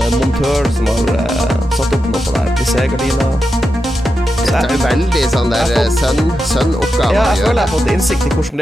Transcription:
0.01 sub bass A#1, synth arpeggio sound A#4, open hi-hat
0.12 sub bass A#1, synth arpeggio sound A#3, closed hi-hat, shaker
0.22 kick, closed hi-hat, shaker
0.33 sub bass A#1, synth arpeggio sound A#3, shaker
0.44 sub bass A#1, synth arpeggio sound C4, open hi-hat
0.55 sub bass A#1, closed hi-hat, shaker
0.65 synth arpeggio sound A#3, kick, closed hi-hat, shaker
0.76 sub bass A#1, synth arpeggio sound F4, shaker
0.86 sub bass A#1, synth arpeggio sound A#4, open hi-hat
0.97 sub bass A#1, synth arpeggio sound A#3, closed hi-hat, shaker
1.07 synth arpeggio sound F4, kick, closed hi-hat, shaker
1.18 sub bass A#1, synth arpeggio sound A#3, shaker
1.29 sub bass A#1, synth arpeggio sound C4, open hi-hat
1.40 sub bass A#1, synth arpeggio sound A#3, closed hi-hat, shaker
1.50 synth arpeggio sound A#3, kick, closed hi-hat, shaker
1.61 sub bass A#1, shaker
1.71 sub bass A#1, synth arpeggio sound A#4, open hi-hat
1.82 sub bass A#1, synth arpeggio sound A#3, closed hi-hat, shaker
1.93 kick, closed hi-hat, shaker
2.04 sub bass A#1, synth arpeggio sound A#3, shaker
2.14 sub bass A#1, synth arpeggio sound C4, open hi-hat
2.25 sub bass A#1, closed hi-hat, shaker
2.35 synth arpeggio sound A#3, kick, closed hi-hat, shaker
2.46 sub bass A#1, synth arpeggio sound F4, shaker
2.56 sub bass A#1, synth arpeggio sound A#4, open hi-hat
2.67 sub bass A#1, synth arpeggio sound A#3, closed hi-hat, shaker
2.78 synth arpeggio sound F4, kick, closed hi-hat, shaker
2.89 sub bass A#1, synth arpeggio sound A#3, shaker
2.99 sub bass A#1, synth arpeggio sound C4, open hi-hat
3.10 sub bass A#1, synth arpeggio sound A#3, closed hi-hat, shaker
3.20 synth arpeggio sound A#3, kick, closed hi-hat, shaker
3.31 sub bass A#1, shaker
3.42 sub bass A#1, synth arpeggio sound A#4, open hi-hat
3.53 sub bass A#1, synth arpeggio sound A#3, closed hi-hat, shaker
3.63 kick, closed hi-hat, shaker
3.74 sub bass A#1, synth arpeggio sound A#3, shaker
3.84 sub bass A#1, synth arpeggio sound C4, open hi-hat
3.95 sub bass A#1, closed hi-hat, shaker
4.05 synth arpeggio sound A#3, kick, closed hi-hat, shaker
4.16 sub bass A#1, synth arpeggio sound F4, shaker
4.27 sub bass A#1, synth arpeggio sound A#4, open hi-hat
4.38 sub bass A#1, synth arpeggio sound A#3, closed hi-hat, shaker
4.48 synth arpeggio sound F4, kick, closed hi-hat, shaker
4.59 sub bass A#1, synth arpeggio sound A#3, shaker
4.69 sub bass A#1, synth arpeggio sound C4, open hi-hat
4.80 sub bass A#1, synth arpeggio sound A#3, closed hi-hat, shaker
4.90 synth arpeggio sound A#3, kick, closed hi-hat, shaker
5.02 sub bass A#1, shaker
5.12 sub bass A#1, synth arpeggio sound A#4, open hi-hat
5.23 sub bass A#1, synth arpeggio sound A#3, closed hi-hat, shaker
5.33 kick, closed hi-hat, shaker
5.44 sub bass A#1, synth arpeggio sound A#3, shaker
5.54 sub bass A#1, synth arpeggio sound C4, open hi-hat
5.65 sub bass A#1, closed hi-hat, shaker
5.76 synth arpeggio sound A#3, kick, closed hi-hat, shaker
5.87 sub bass A#1, synth arpeggio sound F4, shaker
5.97 sub bass A#1, synth arpeggio sound A#4, open hi-hat
6.08 sub bass A#1, synth arpeggio sound A#3, open hi-hat, shaker
6.18 synth arpeggio sound F4, kick, closed hi-hat, shaker
6.29 sub bass A#1, synth arpeggio sound A#3, shaker
6.39 sub bass A#1, synth arpeggio sound C4, open hi-hat
6.50 sub bass A#1, synth arpeggio sound A#3, closed hi-hat, shaker
6.61 synth arpeggio sound B3, kick, closed hi-hat, shaker
6.72 sub bass B1, shaker
6.82 sub bass B1, synth arpeggio sound B4, open hi-hat
6.93 sub bass B1, synth arpeggio sound B3, closed hi-hat, shaker
7.03 kick, closed hi-hat, shaker
7.14 sub bass B1, synth arpeggio sound B3, shaker
7.24 sub bass B1, synth arpeggio sound C#4, open hi-hat
7.36 sub bass B1, closed hi-hat, shaker
7.46 synth arpeggio sound B3, kick, closed hi-hat, shaker
7.57 sub bass B1, synth arpeggio sound G#4, shaker
7.67 sub bass B1, synth arpeggio sound A3, open hi-hat
7.78 sub bass B1, synth arpeggio sound B3, closed hi-hat, shaker
7.88 synth arpeggio sound G#4, kick, closed hi-hat, shaker
7.99 sub bass B1, synth arpeggio sound B3, shaker
8.10 sub bass B1, synth arpeggio sound C#4, open hi-hat
8.21 sub bass B1, synth arpeggio sound B3, closed hi-hat, shaker
8.31 synth arpeggio sound B3, kick, closed hi-hat, shaker
8.42 sub bass B1, shaker

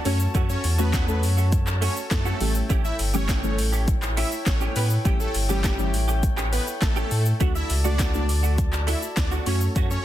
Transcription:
Already playing: brass ensemble F#4 A4 A5
0.05 sub bass F#2, clean electric guitar A3 C#4 F#4, synth stab A3 C#4 F#4, supersaw synth C#4 C#5, brass ensemble C#5, open hi-hat, shaker
0.20 muted clean electric guitar stroke, shaker
0.34 sub bass F#2, clean electric guitar A3 C#4 F#4, kick, closed hi-hat, shaker
0.49 supersaw synth C#4 C#5, muted clean electric guitar stroke, shaker
0.64 sub bass E2, muted clean electric guitar stroke, open hi-hat, shaker
0.78 synth stab A3 C#4 F#4, clean electric guitar A3 C#4 F#4, supersaw synth B3 B4, shaker
0.93 clean electric guitar A3 C#4 F#4, kick, snare, clap, closed hi-hat, shaker
1.08 synth stab A3 C#4 A4, muted clean electric guitar stroke, shaker
1.23 sub bass F#2, muted clean electric guitar stroke, open hi-hat, shaker
1.37 clean electric guitar A3 C#4 F#4, shaker
1.52 muted clean electric guitar stroke, kick, closed hi-hat, shaker
1.67 muted clean electric guitar stroke, clap, shaker
1.81 clean electric guitar A3 C#4 F#4, supersaw synth C#4 C#5, open hi-hat, shaker
1.96 muted clean electric guitar stroke, shaker
2.11 sub bass F#2, supersaw synth A3 A4, muted clean electric guitar stroke, kick, snare, clap, closed hi-hat, shaker
2.25 clean electric guitar A3 C#4 F#4, shaker
2.40 sub bass A1, synth stab E3 G3 A3 C#4 G4, brass ensemble E4 C#5 G5, muted clean electric guitar stroke, open hi-hat, shaker
2.55 muted clean electric guitar stroke, shaker
2.69 sub bass A1, clean electric guitar A3 C#4 G4, kick, closed hi-hat, shaker
2.84 supersaw synth E4 E5, muted clean electric guitar stroke, shaker
2.99 sub bass G1, muted clean electric guitar stroke, open hi-hat, shaker
3.14 synth stab E3 G3 A3 C#4 G4, clean electric guitar A3 C#4 G4, supersaw synth C#4 C#5, shaker
3.28 clean electric guitar A3 C#4 G4, kick, snare, clap, closed hi-hat, shaker
3.43 synth stab E3 G3 A3 C#4 A4, muted clean electric guitar stroke, shaker
3.58 sub bass A1, muted clean electric guitar stroke, open hi-hat, shaker
3.73 clean electric guitar A3 C#4 G4, shaker
3.87 muted clean electric guitar stroke, kick, closed hi-hat, shaker
4.02 muted clean electric guitar stroke, clap, shaker
4.17 clean electric guitar A3 C#4 G4, supersaw synth E4 E5, open hi-hat, shaker
4.32 muted clean electric guitar stroke, shaker
4.46 sub bass A1, supersaw synth C#4 C#5, muted clean electric guitar stroke, kick, snare, clap, closed hi-hat, shaker
4.61 clean electric guitar A3 C#4 G4, shaker
4.75 sub bass A2, clean electric guitar A3 C#4 G4, supersaw synth B3 B4, open hi-hat, shaker
4.90 muted clean electric guitar stroke, shaker
5.05 sub bass A1, synth stab E3 G3 A3 C#4 G4, clean electric guitar A3 C#4 G4, kick, closed hi-hat, shaker
5.20 supersaw synth A3 A4, muted clean electric guitar stroke, shaker
5.34 sub bass G1, muted clean electric guitar stroke, open hi-hat, shaker
5.49 synth stab E3 G3 A3 C#4 G4, supersaw synth G3 G4, clean electric guitar A3 C#4 G4, shaker
5.64 clean electric guitar A3 C#4 G4, kick, snare, clap, closed hi-hat, shaker
5.79 synth stab E3 G3 A3 C#4 G4, muted clean electric guitar stroke, shaker
5.93 sub bass A1, muted clean electric guitar stroke, open hi-hat, shaker
6.08 clean electric guitar A3 C#4 G4, shaker
6.23 muted clean electric guitar stroke, kick, closed hi-hat, shaker
6.37 clean electric guitar A3 C#4 G4, clap, shaker
6.52 supersaw synth B3 B4, muted clean electric guitar stroke, open hi-hat, shaker
6.67 muted clean electric guitar stroke, shaker
6.81 sub bass A1, supersaw synth A3 A4, muted clean electric guitar stroke, kick, snare, clap, closed hi-hat, shaker
6.96 clean electric guitar A3 C#4 G4, shaker
7.11 sub bass A2, muted clean electric guitar stroke, open hi-hat, shaker
7.26 muted clean electric guitar stroke, shaker
7.40 sub bass D2, clean electric guitar A3 D4 F#4, synth stab A3 D4 F#4, brass ensemble F#4 A4 D5 A5, kick, closed hi-hat, shaker
7.55 supersaw synth E4 E5, muted clean electric guitar stroke, shaker
7.70 sub bass C#2, muted clean electric guitar stroke, open hi-hat, shaker
7.84 synth stab A3 D4 F#4, clean electric guitar A3 D4 F#4, supersaw synth D4 D5, shaker
7.99 clean electric guitar A3 D4 F#4, kick, snare, clap, closed hi-hat, shaker
8.14 synth stab A3 D4 F#4, muted clean electric guitar stroke, shaker
8.29 sub bass D2, muted clean electric guitar stroke, open hi-hat, shaker
8.43 clean electric guitar A3 D4 F#4, shaker
8.58 muted clean electric guitar stroke, kick, closed hi-hat, shaker
8.73 muted clean electric guitar stroke, clap, shaker
8.87 clean electric guitar A3 D4 F#4, supersaw synth E4 E5, clap, open hi-hat, shaker
9.02 muted clean electric guitar stroke, shaker
9.17 sub bass D2, supersaw synth D4 D5, muted clean electric guitar stroke, kick, snare, clap, closed hi-hat, shaker
9.31 clean electric guitar A3 D4 F#4, shaker
9.46 sub bass F#2, clean electric guitar A3 C#4 F#4, synth stab A3 C#4 F#4, supersaw synth C#4 C#5, brass ensemble C#5 A5, open hi-hat, shaker
9.61 muted clean electric guitar stroke, shaker
9.75 sub bass F#2, clean electric guitar A3 C#4 F#4, kick, closed hi-hat, shaker
9.90 supersaw synth C#4 C#5, muted clean electric guitar stroke, shaker

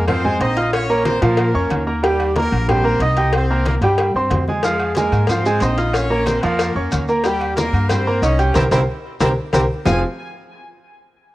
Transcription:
Already playing: upright bass F2
0.08 grand piano F3 F4 F5, horn section C4 C5, cowbell, high conga, low conga, low agogo
0.24 grand piano G#3 G#4 G#5, high conga, low conga
0.40 upright bass A#1, grand piano C4 C5 C6, horn section D#4 D#5, cowbell, high conga, low agogo
0.57 grand piano F4 F5 F6, cowbell, high conga
0.73 horn section C#4 C#5, cowbell, high conga, low agogo
0.89 grand piano A#3 A#4 A#5, high conga
1.05 horn section C4 C5, cowbell, high conga, low agogo
1.22 upright bass A#2, grand piano F3 F4 F5, horn section A#3 A#4, cowbell, low agogo
1.37 cowbell, low agogo
1.54 upright bass F2, grand piano C#4 C#5 C#6, high conga
1.70 upright bass D#2, cowbell, high conga, low agogo
1.87 grand piano A#3 A#4 A#5
2.03 grand piano G3 G4 G5, horn section G3 G4, cowbell, low agogo
2.20 high conga, low agogo
2.36 grand piano A#3 A#4 A#5, horn section A#3 A#4, cowbell, high conga
2.52 upright bass A#1, low agogo
2.68 grand piano G3 G4 G5, horn section C4 C5, cowbell, high conga, low conga, low agogo
2.84 grand piano A#3 A#4 A#5, high conga
2.99 upright bass C2, grand piano D#4 D#5 D#6, horn section D#4 D#5, cowbell, low agogo
3.17 grand piano G4 G5 G6, cowbell, high conga
3.33 horn section C4 C5, cowbell, high conga, low agogo
3.50 grand piano A#3 A#4 A#5, high conga
3.65 horn section A#3 A#4, cowbell, high conga, low agogo
3.81 upright bass G2, grand piano G3 G4 G5, horn section G3 G4, cowbell, low agogo
3.98 cowbell, high conga, low agogo
4.14 upright bass G2, grand piano C4 C5 C6, high conga
4.30 upright bass F2, cowbell, high conga, low timbale, low agogo
4.48 grand piano G#3 G#4 G#5, high conga
4.63 grand piano F3 F4 F5, horn section G#3 G#4, cowbell, low agogo, maracas
4.80 high conga, low agogo
4.95 grand piano G#3 G#4 G#5, horn section A#4, cowbell, high conga, maracas
4.99 horn section A#3
5.12 upright bass G#2, low agogo, maracas
5.27 grand piano F3 F4 F5, horn section C4 C5, cowbell, high conga, low conga, low agogo, maracas
5.45 grand piano G#3 G#4 G#5, high conga, maracas
5.60 upright bass A#1, grand piano C4 C5 C6, horn section D#4 D#5, cowbell, high conga, low timbale, low agogo, maracas
5.78 grand piano F4 F5 F6, cowbell, high conga, maracas
5.93 horn section C#4 C#5, cowbell, high conga, low agogo, maracas
6.10 grand piano A#3 A#4 A#5, high conga
6.26 horn section C4 C5, cowbell, high conga, low agogo, maracas
6.43 upright bass F2, grand piano F3 F4 F5, horn section A#3 A#4, cowbell, low agogo, maracas
6.59 cowbell, high conga, low agogo, maracas
6.75 upright bass F2, grand piano C#4 C#5 C#6, high conga
6.92 upright bass D#2, cowbell, high conga, low agogo, maracas
7.08 grand piano A#3 A#4 A#5, maracas
7.24 grand piano G3 G4 G5, horn section G3 G4, cowbell, high conga, low agogo, maracas
7.41 high conga, low agogo
7.56 grand piano A#3 A#4 A#5, horn section A#3 A#4, cowbell, high conga, maracas
7.73 upright bass G2, low agogo, maracas
7.89 grand piano G3 G4 G5, horn section C4 C5, cowbell, high conga, low conga, low agogo, maracas
8.06 grand piano A#3 A#4 A#5, high conga
8.22 upright bass C2, horn section C#4 C#5, grand piano D#4 D#5 D#6, cowbell, high conga, low agogo, maracas
8.39 grand piano G4 G5 G6, cowbell, high conga, maracas
8.54 upright bass C2, horn section C4 E4 G4, grand piano G4 A#4 C5, cowbell, high conga, high timbale, maracas
8.71 upright bass C2, horn section C4 E4 G4, grand piano G4 A#4 C5, cowbell, high conga, high timbale, maracas
9.20 upright bass C2, horn section C4 E4 G4, grand piano G4 A#4 C5, cowbell, high conga, high timbale, maracas
9.53 upright bass C2, horn section C4 E4 G4, grand piano G4 A#4 C5, cowbell, high conga, high timbale, maracas
9.85 upright bass F1, grand piano F3 C4 F4 G#4 C5 F5, horn section G#5, low bongo, low conga, low timbale, maracas

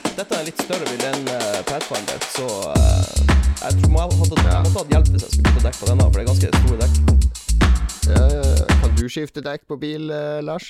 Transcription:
0.05 kick, snare, shaker
0.19 closed hi-hat, shaker
0.32 snare, open hi-hat, shaker
0.46 closed hi-hat, shaker
0.59 kick, snare, shaker
0.73 snare, closed hi-hat, shaker
0.86 snare, open hi-hat, shaker
1.00 snare, closed hi-hat, shaker
1.13 kick, snare, shaker
1.27 snare, closed hi-hat, shaker
1.40 snare, open hi-hat, shaker
1.54 snare, closed hi-hat, shaker
1.67 kick, snare, shaker
1.81 snare, closed hi-hat, shaker
1.94 snare, open hi-hat, shaker
2.08 snare, closed hi-hat, shaker
2.21 snare, shaker
2.35 snare, closed hi-hat, shaker
2.49 open hi-hat, shaker
2.62 closed hi-hat, shaker
2.76 sub bass F#2, kick, crash, shaker
2.89 closed hi-hat, shaker
3.03 open hi-hat, shaker
3.16 sub bass C#2, closed hi-hat, shaker
3.29 kick, snare, clap, shaker
3.43 closed hi-hat, shaker
3.57 open hi-hat, shaker
3.70 sub bass F#2, closed hi-hat, shaker
3.84 kick, shaker
3.97 closed hi-hat, shaker
4.11 sub bass F#2, open hi-hat, shaker
4.24 closed hi-hat, shaker
4.37 sub bass F#2, kick, snare, clap, shaker
4.51 closed hi-hat, shaker
4.65 open hi-hat, shaker
4.78 closed hi-hat, shaker
4.92 sub bass F#2, kick, shaker
5.05 closed hi-hat, shaker
5.19 open hi-hat, shaker
5.32 sub bass C#2, closed hi-hat, shaker
5.45 kick, snare, clap, shaker
5.59 closed hi-hat, shaker
5.73 open hi-hat, shaker
5.86 sub bass F#2, closed hi-hat, shaker
6.00 kick, shaker
6.13 closed hi-hat, shaker
6.27 sub bass F#2, open hi-hat, shaker
6.41 closed hi-hat, shaker
6.53 sub bass F#2, kick, snare, clap, shaker
6.67 closed hi-hat, shaker
6.81 sub bass D2, open hi-hat, shaker
6.95 closed hi-hat, shaker
7.08 kick, shaker
7.22 closed hi-hat, shaker
7.35 open hi-hat, shaker
7.49 sub bass A1, closed hi-hat, shaker
7.62 kick, snare, clap, shaker
7.76 closed hi-hat, shaker
7.89 open hi-hat, shaker
8.03 sub bass D2, closed hi-hat, shaker
8.16 kick, shaker
8.30 closed hi-hat, shaker
8.43 sub bass D2, open hi-hat, shaker
8.57 closed hi-hat, shaker
8.69 sub bass D2, kick, snare, clap, shaker
8.84 closed hi-hat, shaker
8.97 open hi-hat, shaker

